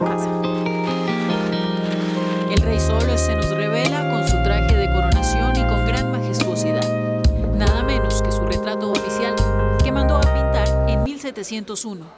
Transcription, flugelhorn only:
2.15 C5
2.58 D#5
3.01 D#5
3.86 F5
4.29 F5
5.14 G5
5.57 F5
6.42 D#5

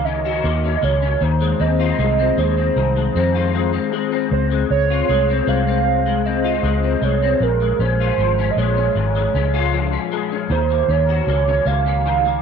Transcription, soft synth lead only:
0.05 D#5
0.77 D#5
0.83 C#5
1.22 C5
1.60 D#5
2.39 C5
4.33 C5
4.71 C#5
5.48 F5
6.26 D#5
7.04 C#5
7.43 A#4
7.81 C5
8.51 D#5
8.58 C#5
10.52 C5
10.90 C#5
11.67 F5

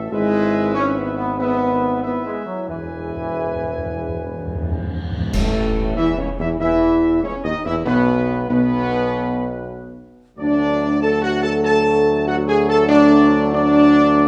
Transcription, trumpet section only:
0.11 B4 E5
1.38 B4 E5
2.02 B4 E5
2.68 B4 G#5
5.33 A4
5.97 E5
6.19 C#5
6.40 E5
6.59 E5
7.23 C#5
7.44 D#5
7.66 E5
7.87 B4
8.49 B4
10.39 D5
11.01 A5
11.23 F#5
11.43 A5
11.64 A5
12.27 F#5
12.48 G#5
12.69 A5
12.89 D5
13.54 D5

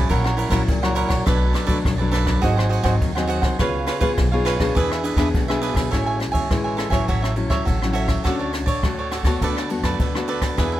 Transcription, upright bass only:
0.11 A#1
0.50 A#1
0.68 C#2
1.09 A#1
1.27 B1
1.85 B1
2.43 G#1
2.83 G#1
3.02 D#2
3.41 C2
3.60 C#2
4.18 B1
4.76 E2
5.16 E2
5.35 B1
5.74 B1
5.93 A1
6.32 E2
6.51 A1
6.90 A1
7.09 A1
7.49 C#2
7.67 A1
8.25 D2
8.65 A1
8.83 D2
9.23 D2
9.42 D2
9.82 F#2
10.00 D2
10.58 E2

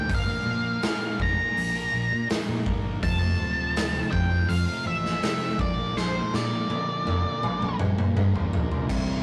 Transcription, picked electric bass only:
0.10 G1
0.46 A#2
1.20 F1
1.57 A#1
1.94 A#1
2.12 A#2
2.49 A#2
2.67 G1
3.03 F1
3.40 D1
4.13 F2
4.49 F2
4.86 A1
5.59 A#1
6.34 A#2
7.07 F1
7.44 A#1
7.80 A#1
7.98 A#2
8.17 G1
8.35 A1
8.53 A#1
8.71 C2
8.89 C2

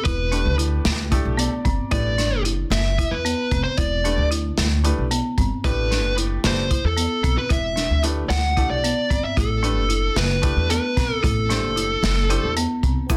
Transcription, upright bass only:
0.05 E1
0.45 D2
0.85 D2
1.25 B1
1.65 G1
1.92 A1
2.31 F#1
2.70 F#1
3.11 E2
3.52 F1
3.78 E1
4.18 D2
4.58 D2
4.98 B1
5.38 G1
5.64 A1
6.04 F#1
6.45 F#1
6.84 E2
7.24 B1
7.50 E1
7.90 D2
8.30 D2
8.69 B1
9.11 G1
9.37 A1
9.76 F#1
10.16 F#1
10.56 E2
10.97 B1
11.24 A1
11.63 F#1
12.03 F#1
12.43 E2
12.83 C2
13.10 A1

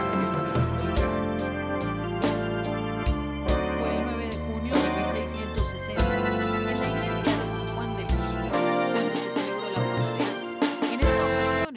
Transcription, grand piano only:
Already playing: F3 G3 E4 G4 A4
0.95 G3 D4 F4 C5
1.02 A3
2.20 A3 D4 F4 D5
3.46 D3 C4 D#4 F#4 D5
4.71 C4 D#4 F#4
4.75 C5
5.97 G2 A3 E4 F4
6.02 B4
7.23 A3 E4 F4 G4
8.50 C3 A#3 D4 E4 C5
8.58 F4
9.76 A#3 D4 E4 C5
9.85 F4
11.02 A3 C4 E4 A4 C5

